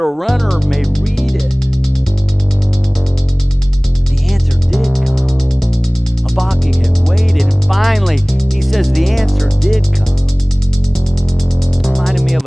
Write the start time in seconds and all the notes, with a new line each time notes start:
0.28 G1, closed hi-hat
0.40 closed hi-hat
0.51 closed hi-hat
0.62 closed hi-hat
0.73 closed hi-hat
0.84 closed hi-hat
0.95 closed hi-hat
1.06 closed hi-hat
1.17 C2, closed hi-hat
1.28 closed hi-hat
1.40 closed hi-hat
1.51 closed hi-hat
1.62 closed hi-hat
1.73 closed hi-hat
1.84 closed hi-hat
1.95 closed hi-hat
2.06 G1, closed hi-hat
2.18 closed hi-hat
2.29 closed hi-hat
2.40 closed hi-hat
2.51 closed hi-hat
2.62 closed hi-hat
2.73 closed hi-hat
2.84 closed hi-hat
2.95 F#1, closed hi-hat
3.06 closed hi-hat
3.17 closed hi-hat
3.29 closed hi-hat
3.40 closed hi-hat
3.51 closed hi-hat
3.62 closed hi-hat
3.73 closed hi-hat
3.84 F1, closed hi-hat
3.95 closed hi-hat
4.06 closed hi-hat
4.17 closed hi-hat
4.29 closed hi-hat
4.40 closed hi-hat
4.51 closed hi-hat
4.62 closed hi-hat
4.73 C2, closed hi-hat
4.84 closed hi-hat
4.95 closed hi-hat
5.06 closed hi-hat
5.17 closed hi-hat
5.29 closed hi-hat
5.40 closed hi-hat
5.51 closed hi-hat
5.62 A#1, closed hi-hat
5.73 closed hi-hat
5.84 closed hi-hat
5.95 closed hi-hat
6.06 closed hi-hat
6.17 closed hi-hat
6.29 closed hi-hat
6.40 closed hi-hat
6.51 F1, closed hi-hat
6.62 closed hi-hat
6.73 closed hi-hat
6.84 closed hi-hat
6.95 closed hi-hat
7.06 closed hi-hat
7.17 closed hi-hat
7.29 closed hi-hat
7.40 G1, closed hi-hat
7.51 closed hi-hat
7.62 closed hi-hat
7.73 closed hi-hat
7.84 closed hi-hat
7.95 closed hi-hat
8.06 closed hi-hat
8.17 closed hi-hat
8.29 C2, closed hi-hat
8.40 closed hi-hat
8.51 closed hi-hat
8.62 closed hi-hat
8.73 closed hi-hat
8.84 closed hi-hat
8.95 closed hi-hat
9.06 closed hi-hat
9.17 G1, closed hi-hat
9.28 closed hi-hat
9.40 closed hi-hat
9.51 closed hi-hat
9.62 closed hi-hat
9.73 closed hi-hat
9.84 closed hi-hat
9.95 closed hi-hat
10.06 F#1, closed hi-hat
10.18 closed hi-hat
10.29 closed hi-hat
10.40 closed hi-hat
10.51 closed hi-hat
10.62 closed hi-hat
10.73 closed hi-hat
10.84 closed hi-hat
10.95 F1, closed hi-hat
11.06 closed hi-hat
11.17 closed hi-hat
11.29 closed hi-hat
11.40 closed hi-hat
11.51 closed hi-hat
11.62 closed hi-hat
11.73 closed hi-hat
11.84 C2, closed hi-hat
11.95 closed hi-hat
12.06 closed hi-hat
12.17 closed hi-hat
12.29 closed hi-hat